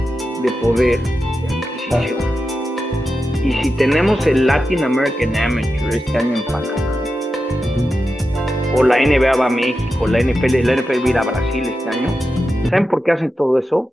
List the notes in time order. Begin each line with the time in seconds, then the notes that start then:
Already playing: C4 E4 G4 B5
0.06 cabasa
0.19 A4, cabasa
0.35 cabasa
0.47 B4, cross-stick, cabasa
0.63 A1, cabasa
0.76 E1 C5, kick, cabasa
0.93 cabasa
1.05 G4, kick, cabasa
1.21 A4, cabasa
1.33 cabasa
1.49 E2 B4, cabasa
1.62 cross-stick, cabasa
1.78 C5, cabasa
1.90 E1 C4 E4 G4 B4, cabasa
2.07 G4, cabasa
2.17 A1 C4 E4 G4, kick, cabasa
2.21 G4 B5
2.36 cabasa
2.49 A4, cabasa
2.65 cabasa
2.77 B4, cross-stick, cabasa
2.92 A1, cross-stick, cabasa
3.06 E1 C5, cabasa
3.22 cabasa
3.34 A2 G4, kick, cabasa
3.50 A4, cabasa
3.62 A1, kick, cabasa
3.79 B4, cabasa
3.92 cross-stick, cabasa
4.07 C5, cabasa
4.19 A1 C4 E4 G4 B4, cabasa
4.36 G4, cabasa
4.46 G1 D4 F4 G4, kick, cabasa
4.50 A4 C5
4.65 cabasa
4.77 A4, cabasa
4.93 cabasa
5.05 C5, cross-stick, cabasa
5.21 G1, cabasa
5.34 D2 D5, kick, cabasa
5.50 cabasa
5.63 G4, kick, cabasa
5.78 A4, cabasa
5.91 cabasa
6.07 D2 C5, cabasa
6.20 cross-stick, cabasa
6.35 D5, cabasa
6.47 D2 D4 F4 A4 C5, cabasa
6.64 G4, cabasa
6.73 D4 F4 G4
6.77 G1 A4 C5, kick, cabasa
6.93 cabasa
7.05 A4, cabasa
7.21 cabasa
7.34 C5, cross-stick, cabasa
7.50 G1, cross-stick, cabasa
7.62 D2 D5, kick, cabasa
7.79 cabasa
7.91 G2 G4, kick, cabasa
8.07 A4, cabasa
8.19 G1, kick, cabasa
8.34 D4 F4 A4 C5 F5, cabasa
8.48 C5, cross-stick, cabasa
8.64 C5, cabasa
8.75 D4 F4 A4 B4, cabasa
8.92 F5, cabasa
9.03 A1 C4 E4 G4, kick, cabasa
9.07 G4 B5
9.21 cabasa
9.33 A4, cabasa
9.50 cabasa
9.63 B4, cross-stick, cabasa
9.78 A1, cabasa
9.91 E1 C5, kick, cabasa
10.07 low conga, cabasa
10.20 G4, kick, cabasa
10.35 A4, low conga, cabasa
10.49 cabasa
10.64 E2 B4, cabasa
10.77 cross-stick, cabasa
10.93 C5, cabasa
11.05 E1 C4 E4 G4 B4, cabasa
11.22 G4, cabasa
11.31 A1 C4 E4 G4, kick, cabasa
11.35 G4 B5
11.51 cabasa
11.63 A4, cabasa
11.80 cabasa
11.92 B4, cross-stick, cabasa
12.07 A1, cross-stick, cabasa
12.20 E1 C5, cabasa
12.36 low conga, cabasa
12.48 A2 G4, kick, cabasa
12.65 A4, cabasa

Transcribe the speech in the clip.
de poder de adquisición. Y si tenemos el Latin American Amateur este año en Panamá, o la NBA va a México, la NFL, la NFL va a ir a Brasil este año, ¿saben por qué hacen todo eso?